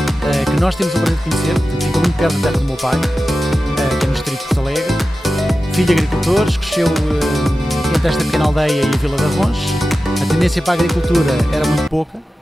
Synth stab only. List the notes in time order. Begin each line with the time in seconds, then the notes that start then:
0.22 D3 D4 F#4 A4 C5
0.46 D4 F#4 A4 C5
0.96 A2 C4 E4 A4 C5
1.31 G3 D4 F#4 G4 B4
1.94 G3 D4 F#4 G4 B4
2.19 G3 D4 F#4 G4 B4
2.43 E3 D4 F#4 G4 B4
2.92 E3 D4 E4 G#4 B4
3.28 D3 D4 F#4 A4 C5
3.77 D3 D4 F#4 A4 D5
3.91 D3 D4 F#4 A4 E5
4.02 D3 D4 F#4 A4 B4
4.89 A2 C4 E4 A4 C5
5.25 G3 D4 F#4 G4 B4
5.87 G3 D4 F#4 G4 B4
6.12 G3 D4 F#4 G4 B4
6.36 E3 D4 F#4 G4 B4
6.86 E3 D4 E4 G#4 B4
7.21 D3 D4 F#4 A4 C5
7.84 D3 D4 F#4 A4 C5
8.09 D3 D4 F#4 A4 C5
8.33 D4 F#4 A4 C5
8.83 A2 C4 E4 A4 C5
9.18 G3 D4 F#4 G4 B4
9.81 G3 D4 F#4 G4 B4
10.05 G3 D4 F#4 G4 B4
10.30 E3 D4 F#4 G4 B4
10.79 E3 D4 E4 G#4 B4
11.15 D3 D4 F#4 A4 C5
11.64 D3 D4 F#4 A4 D5
11.78 D3 D4 F#4 A4 E5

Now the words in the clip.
eh, que nós temos o prazer de conhecer, portanto fica muito perto da terra do meu pai, eh, que é no distrito de Porto Alegre. Filho de agricultores, cresceu eh, entre esta pequena aldeia e a Vila da Ronche. A tendência para a agricultura era muito pouca,